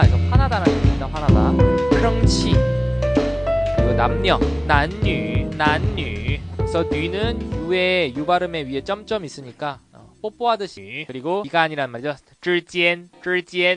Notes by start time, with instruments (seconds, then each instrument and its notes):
Already playing: grand piano F5
0.02 upright bass F2, kick, ride
0.35 kick
0.52 ride
0.65 upright bass F1, snare, hi-hat pedal, ride
0.84 kick, snare
1.16 ride
1.28 upright bass D2, grand piano F3 G3 C4 E4, kick, ride
1.59 grand piano B4, kick
1.78 ride
1.91 upright bass A1, snare, hi-hat pedal, ride
2.22 grand piano F3 G3 C4 E4, kick
2.41 ride
2.52 upright bass B1, grand piano C5, kick, ride
3.02 grand piano D5, ride
3.15 upright bass F#1, snare, hi-hat pedal, ride
3.46 grand piano E5
3.66 ride
3.78 upright bass G1, grand piano A#3 F4 A4 D5, kick, ride
4.09 grand piano A#4
4.28 ride
4.41 upright bass D2, snare, hi-hat pedal, ride
4.73 kick
4.91 ride
5.02 upright bass F#1, grand piano E3 G#3 A#3 D#4, kick, ride
5.35 kick
5.52 ride
5.65 upright bass E1, snare, hi-hat pedal, ride
5.84 kick, snare
5.98 snare
6.15 ride
6.28 upright bass F2, kick, ride
6.59 grand piano A4, kick
6.77 ride
6.91 upright bass E2, snare, hi-hat pedal, ride
7.22 upright bass D2, grand piano G3 A3 B3 E4, kick
7.40 ride
7.52 grand piano B4, kick, ride
8.02 ride
8.15 upright bass C#2, grand piano C5, snare, hi-hat pedal, ride
8.34 snare
8.40 grand piano C#5
8.46 grand piano D5
8.66 ride
8.78 upright bass D2, grand piano F#3 C4 E4, kick, ride
9.10 kick
9.28 ride
9.41 upright bass A1, snare, hi-hat pedal, ride
9.74 kick
9.91 ride
10.02 upright bass C2, grand piano F#3 C4 E4, kick
10.66 upright bass E2
10.85 snare
11.16 snare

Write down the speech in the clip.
그래서 화나다라는 뜻입니다. 화나다. 렁치. 음, 그리고 남녀, 난뉴, 난뉴. 그래서 뉘는 유의 유 발음의 위에 점점 있으니까 어, 뽀뽀하듯이. 그리고 이가 아니란 말이죠. 之间, 之间.